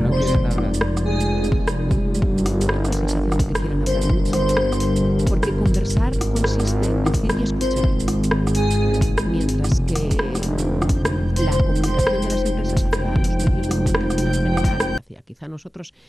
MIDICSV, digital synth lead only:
0, 0, Header, 1, 2, 480
1, 0, Start_track
1, 0, Tempo, 468750
1, 354, Time_signature, 4, 2, 24, 8
1, 15337, End_track
2, 0, Start_track
2, 0, Title_t, "Digital synth lead"
2, 0, Program_c, 0, 84
2, 116, Note_on_c, 0, 72, 87
2, 218, Note_off_c, 0, 72, 0
2, 273, Note_on_c, 0, 72, 75
2, 325, Note_off_c, 0, 72, 0
2, 1076, Note_on_c, 0, 68, 95
2, 1476, Note_off_c, 0, 68, 0
2, 3956, Note_on_c, 0, 72, 85
2, 4058, Note_off_c, 0, 72, 0
2, 4119, Note_on_c, 0, 72, 75
2, 4168, Note_off_c, 0, 72, 0
2, 4436, Note_on_c, 0, 72, 93
2, 5123, Note_off_c, 0, 72, 0
2, 7791, Note_on_c, 0, 72, 86
2, 7895, Note_off_c, 0, 72, 0
2, 7955, Note_on_c, 0, 72, 77
2, 8006, Note_off_c, 0, 72, 0
2, 8756, Note_on_c, 0, 68, 96
2, 9156, Note_off_c, 0, 68, 0
2, 11634, Note_on_c, 0, 72, 88
2, 11737, Note_off_c, 0, 72, 0
2, 11801, Note_on_c, 0, 72, 76
2, 11849, Note_off_c, 0, 72, 0
2, 12117, Note_on_c, 0, 72, 93
2, 12804, Note_off_c, 0, 72, 0
2, 15337, End_track
0, 0, End_of_file